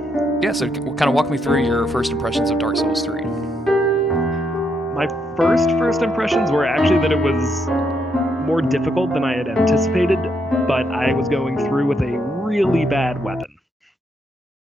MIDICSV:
0, 0, Header, 1, 2, 480
1, 0, Start_track
1, 0, Key_signature, -3, "major"
1, 0, Tempo, 878477
1, 808, Time_signature, 6, 3, 24, 8
1, 2240, Key_signature, -4, "minor"
1, 2720, Tempo, 911854
1, 4640, Tempo, 958466
1, 5600, Tempo, 1036269
1, 6080, Tempo, 1111111
1, 6882, End_track
2, 0, Start_track
2, 0, Title_t, "Grand piano"
2, 0, Program_c, 0, 0
2, 0, Control_c, 0, 64, 127
2, 0, Note_on_c, 0, 38, 60
2, 0, Note_on_c, 0, 59, 76
2, 0, Note_on_c, 0, 63, 68
2, 0, Note_on_c, 0, 68, 46
2, 0, Note_on_c, 0, 74, 41
2, 0, Note_on_c, 0, 77, 45
2, 62, Note_off_c, 0, 74, 0
2, 63, Note_off_c, 0, 77, 0
2, 77, Note_on_c, 0, 62, 65
2, 78, Note_off_c, 0, 63, 0
2, 85, Note_on_c, 0, 74, 43
2, 87, Note_on_c, 0, 77, 46
2, 305, Note_off_c, 0, 74, 0
2, 305, Note_off_c, 0, 77, 0
2, 328, Note_on_c, 0, 50, 52
2, 563, Note_off_c, 0, 59, 0
2, 563, Note_off_c, 0, 62, 0
2, 563, Note_on_c, 0, 59, 79
2, 573, Note_on_c, 0, 74, 45
2, 576, Note_on_c, 0, 77, 50
2, 712, Note_off_c, 0, 50, 0
2, 789, Note_off_c, 0, 38, 0
2, 789, Note_off_c, 0, 74, 0
2, 791, Note_off_c, 0, 77, 0
2, 799, Note_on_c, 0, 58, 89
2, 806, Note_off_c, 0, 59, 0
2, 811, Note_on_c, 0, 39, 62
2, 818, Control_c, 0, 64, 0
2, 822, Note_off_c, 0, 68, 0
2, 902, Control_c, 0, 64, 127
2, 1056, Note_on_c, 0, 67, 52
2, 1283, Note_off_c, 0, 58, 0
2, 1283, Note_on_c, 0, 62, 75
2, 1292, Note_on_c, 0, 70, 49
2, 1293, Note_on_c, 0, 79, 46
2, 1433, Note_off_c, 0, 67, 0
2, 1485, Note_off_c, 0, 62, 0
2, 1493, Note_on_c, 0, 65, 50
2, 1504, Note_off_c, 0, 70, 0
2, 1505, Note_off_c, 0, 79, 0
2, 1517, Note_on_c, 0, 63, 73
2, 1527, Note_off_c, 0, 65, 0
2, 1527, Note_on_c, 0, 70, 47
2, 1530, Note_on_c, 0, 79, 48
2, 1744, Note_off_c, 0, 70, 0
2, 1745, Note_off_c, 0, 79, 0
2, 1771, Note_on_c, 0, 46, 53
2, 2002, Note_off_c, 0, 63, 0
2, 2002, Note_on_c, 0, 67, 95
2, 2011, Note_on_c, 0, 70, 52
2, 2015, Note_on_c, 0, 79, 58
2, 2151, Note_off_c, 0, 46, 0
2, 2221, Note_off_c, 0, 39, 0
2, 2221, Note_off_c, 0, 70, 0
2, 2223, Note_off_c, 0, 79, 0
2, 2240, Note_on_c, 0, 40, 67
2, 2248, Control_c, 0, 64, 0
2, 2349, Control_c, 0, 64, 127
2, 2469, Note_off_c, 0, 67, 0
2, 2477, Note_on_c, 0, 67, 59
2, 2722, Note_on_c, 0, 72, 50
2, 2724, Note_on_c, 0, 79, 49
2, 2863, Note_off_c, 0, 67, 0
2, 2937, Note_off_c, 0, 40, 0
2, 2939, Note_off_c, 0, 72, 0
2, 2940, Note_off_c, 0, 79, 0
2, 2947, Note_on_c, 0, 64, 97
2, 2956, Note_on_c, 0, 40, 68
2, 2966, Control_c, 0, 64, 0
2, 3068, Control_c, 0, 64, 127
2, 3194, Note_on_c, 0, 70, 59
2, 3423, Note_on_c, 0, 65, 97
2, 3430, Note_on_c, 0, 72, 55
2, 3433, Note_off_c, 0, 64, 0
2, 3434, Note_on_c, 0, 79, 60
2, 3580, Note_off_c, 0, 70, 0
2, 3654, Note_off_c, 0, 72, 0
2, 3655, Note_off_c, 0, 79, 0
2, 3656, Note_off_c, 0, 40, 0
2, 3669, Note_on_c, 0, 63, 102
2, 3671, Note_off_c, 0, 65, 0
2, 3680, Note_on_c, 0, 41, 75
2, 3689, Control_c, 0, 64, 0
2, 3779, Control_c, 0, 64, 127
2, 3919, Note_on_c, 0, 68, 56
2, 4140, Note_on_c, 0, 61, 84
2, 4149, Note_on_c, 0, 72, 52
2, 4150, Note_off_c, 0, 63, 0
2, 4154, Note_on_c, 0, 77, 51
2, 4299, Note_off_c, 0, 68, 0
2, 4370, Note_off_c, 0, 72, 0
2, 4372, Note_off_c, 0, 77, 0
2, 4382, Note_on_c, 0, 60, 73
2, 4386, Note_off_c, 0, 61, 0
2, 4391, Note_on_c, 0, 72, 56
2, 4396, Note_on_c, 0, 77, 58
2, 4616, Note_off_c, 0, 72, 0
2, 4618, Note_off_c, 0, 77, 0
2, 4632, Note_off_c, 0, 60, 0
2, 4639, Note_on_c, 0, 48, 56
2, 4880, Note_on_c, 0, 72, 55
2, 4882, Note_on_c, 0, 77, 55
2, 5023, Note_off_c, 0, 48, 0
2, 5099, Note_off_c, 0, 41, 0
2, 5099, Note_off_c, 0, 72, 0
2, 5100, Note_off_c, 0, 77, 0
2, 5108, Note_on_c, 0, 57, 98
2, 5117, Note_on_c, 0, 41, 65
2, 5126, Control_c, 0, 64, 0
2, 5220, Control_c, 0, 64, 127
2, 5350, Note_on_c, 0, 65, 51
2, 5585, Note_on_c, 0, 60, 80
2, 5593, Note_off_c, 0, 57, 0
2, 5593, Note_on_c, 0, 72, 45
2, 5598, Note_on_c, 0, 75, 54
2, 5736, Note_off_c, 0, 65, 0
2, 5812, Note_off_c, 0, 72, 0
2, 5814, Note_off_c, 0, 41, 0
2, 5814, Note_off_c, 0, 75, 0
2, 5826, Note_off_c, 0, 60, 0
2, 5830, Note_on_c, 0, 58, 79
2, 5838, Note_on_c, 0, 34, 64
2, 5844, Control_c, 0, 64, 0
2, 5949, Control_c, 0, 64, 127
2, 6073, Note_on_c, 0, 56, 76
2, 6078, Note_off_c, 0, 58, 0
2, 6083, Note_on_c, 0, 65, 50
2, 6317, Note_on_c, 0, 70, 43
2, 6322, Note_on_c, 0, 73, 44
2, 6460, Note_off_c, 0, 65, 0
2, 6538, Note_off_c, 0, 70, 0
2, 6538, Note_on_c, 0, 36, 60
2, 6539, Note_off_c, 0, 34, 0
2, 6540, Note_off_c, 0, 73, 0
2, 6550, Note_on_c, 0, 55, 67
2, 6551, Note_off_c, 0, 56, 0
2, 6563, Control_c, 0, 64, 0
2, 6647, Control_c, 0, 64, 127
2, 6799, Note_on_c, 0, 64, 43
2, 6882, Note_off_c, 0, 36, 0
2, 6882, Note_off_c, 0, 55, 0
2, 6882, Note_off_c, 0, 64, 0
2, 6882, End_track
0, 0, End_of_file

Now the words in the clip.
Yeah, so kind of walk me through your first impressions of Dark Souls 3. My first first impressions were actually that it was more difficult than I had anticipated, but I was going through with a really bad weapon.